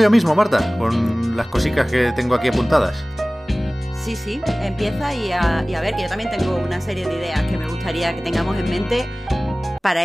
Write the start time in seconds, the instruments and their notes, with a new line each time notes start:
Already playing: fingered electric bass G#2, tonewheel organ C4 F#4 A#4
0.26 closed hi-hat
0.56 fingered electric bass F2, clean electric guitar D#4, upright piano E5, snare, closed hi-hat
0.61 clean electric guitar F#3 C4, upright piano F5
0.90 clean electric guitar G#2 F#3 C4, closed hi-hat
0.94 clean electric guitar D#4
1.23 closed hi-hat
1.55 fingered electric bass D#2, clean electric guitar G#2 F#3 C4 D#4, upright piano F#3 A#3 C4, tonewheel organ C4 F#4 A#4, kick, closed hi-hat
1.88 closed hi-hat
2.05 upright piano G#5
2.20 closed hi-hat
2.37 upright piano F5
2.52 fingered electric bass C#2, clean electric guitar F#3 C4 D#4, snare, closed hi-hat
2.70 upright piano D#5
2.85 closed hi-hat
3.17 upright piano D#5, closed hi-hat
3.48 fingered electric bass C2, clean electric guitar G#2 F#3 C4 D#4, kick, closed hi-hat
3.81 closed hi-hat
4.14 closed hi-hat
4.43 clean electric guitar D#4, upright piano E5, closed hi-hat
4.47 fingered electric bass A#1, clean electric guitar F#3 C4, upright piano F5, snare
4.78 clean electric guitar G#2 F#3 C4 D#4, closed hi-hat
5.11 closed hi-hat
5.40 fingered electric bass G#1, clean electric guitar G#2 F#3 C4 D#4, tonewheel organ C#3 C4 G5, upright piano F#3 A#3 C4, kick, closed hi-hat
5.74 tonewheel organ A#3 C4 F#4, closed hi-hat
5.93 upright piano G#5
6.08 closed hi-hat
6.25 upright piano F5
6.38 fingered electric bass F#1, upright piano F#3 A#3 C4, clean electric guitar F#3 C4 D#4, snare, closed hi-hat
6.56 upright piano D#5
6.71 closed hi-hat
7.03 upright piano F#4 D#5, closed hi-hat
7.35 fingered electric bass A#1, clean electric guitar G#2 F#3 C4 D#4, kick, closed hi-hat
7.68 closed hi-hat
8.00 closed hi-hat
8.33 fingered electric bass G#1, clean electric guitar F#3 C4 D#4, snare, closed hi-hat
8.65 clean electric guitar G#2 F#3 C4 D#4, closed hi-hat
8.98 closed hi-hat
9.27 fingered electric bass C2, clean electric guitar G#2 F#3, upright piano A#3 F#4 G5, tonewheel organ A#3 F#4, kick, closed hi-hat
9.31 tonewheel organ C4, upright piano C4 G#5, clean electric guitar C4 D#4
9.48 upright piano A#5
9.63 upright piano G#5, closed hi-hat